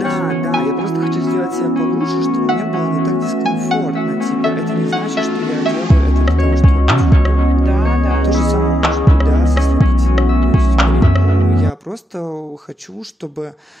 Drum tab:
CP |----------------|----------------|----------------|--------x-------|
SD |----------------|----------------|----------------|---r-------r----|
BD |----------------|----------------|----------------|o-----o---o-----|

CP |--------x-------|--------x-------|
SD |-----------r--r-|---r-------r----|
BD |----------o-----|o-----o---o-----|